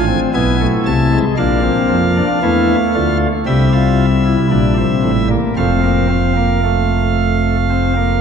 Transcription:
pipe organ
Already playing: A1 A2 G#5
0.07 C4
0.34 B1 B2 B3 E4 G#5
0.60 A3
0.86 C2 C3 A5
1.12 G#3
1.37 A#1 A#2 A#3 D4 F5
1.63 C4
1.89 F2 F3
2.16 D4
2.43 E2 E3 A3 E4
2.94 D2 D3 F4
3.46 C2 C3 G3 G4 E5
3.72 F4
4.24 E4
4.51 A#1 A#2 D4
4.78 C4
5.04 A1 A2
5.30 A#3
5.56 F1 F2 A3 C4 F5
5.83 A#3
6.09 C4
6.36 A#3
6.63 A3
7.70 C4
7.96 A#3

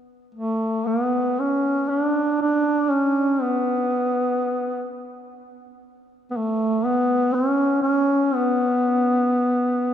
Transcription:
duduk
0.35 A3
0.87 B3
1.40 C#4
1.89 C#4
2.00 D4
2.42 D4
2.91 C#4
3.42 B3
6.31 B3
6.37 A3
6.85 B3
7.34 C#4
7.82 C#4
8.35 B3

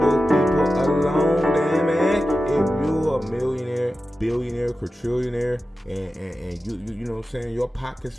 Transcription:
grand piano
Already playing: E2 B2 G4 A4 B4 D5
0.00 B3 E4 G4 A4
0.30 F#2 F#3 D4 E4 F#4 A4
0.58 D4 E4 F#4 B4
0.87 D4 E4 F#4 A4
1.15 D4 E4 F#4 A4
1.43 D4 E4 F#4 A4
1.72 D4 E4 F#4 B4
1.99 D4 E4 F#4 A4
2.28 D4 E4 F#4 A4
2.55 G2 B3 D4 G4
2.59 A4

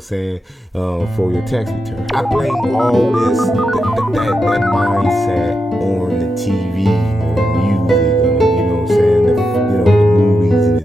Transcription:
nylon-string guitar
1.00 A2
1.34 C4
1.67 E4
1.97 C4
2.31 E4
2.63 C4
2.94 A3
3.24 B3
3.55 A3
3.84 A2
4.13 D4
4.42 F4
4.73 D4
5.05 F4
5.36 D4
5.71 A3
6.10 B3
6.49 A3
6.85 A2 A4
7.21 E4
7.37 C5
7.54 C4
7.89 E4 B4
8.23 C4
8.40 A4
8.58 E4
8.90 A2 G#4
9.24 B3
9.37 F#4
9.54 B3 D#4
9.86 G#2 G#4
10.18 E4
10.51 B3

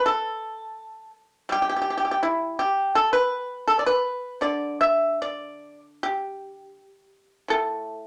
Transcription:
pipa
0.06 A4
1.49 G3 G4
1.62 G4
1.69 G4
1.76 G4
1.82 G4
1.90 G4
1.97 G4
2.05 G4
2.11 G4
2.23 E4
2.59 G4
2.95 A4
3.13 B4
3.68 A4
3.79 D5
3.86 B4
4.41 D3 D5
4.81 E5
5.22 D5
6.03 G4
7.48 A2 A4

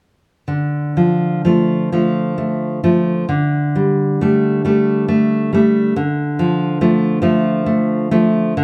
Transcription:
nylon-string guitar
0.48 D3
0.97 F3
1.45 F3 A3
1.92 F3 A3
2.38 A3
2.84 F3 A3
3.29 D3
3.75 G3
4.21 G3 A3
4.65 G3 A3
5.08 A3
5.53 G3 A3
5.96 D3
6.39 F3
6.81 F3 A3
7.22 F3 A3
7.66 A3
8.11 F3 A3
8.57 D3

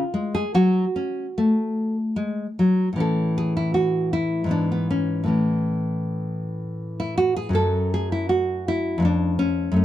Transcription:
nylon-string guitar
Already playing: F4
0.14 G#3
0.35 G#4
0.55 F#3 F#4
0.96 C#4
1.38 A3
2.16 G#3
2.59 F#3
2.93 A2 E3
2.98 C#4 A4
3.38 G#4
3.57 E4
3.74 F#4
4.13 E4
4.44 G#2 E3
4.49 B3 D4
4.72 B3
4.91 C#4
5.24 A2 E3
5.28 C#4
7.00 E4
7.18 F#4
7.36 G#4
7.49 F#2 F#3
7.53 C#4 A4
7.94 G#4
8.12 E4
8.29 F#4
8.68 E4
8.98 F2 G#3
9.02 C#4 D4
9.39 C#4
9.72 F#2 A3
9.76 C#4

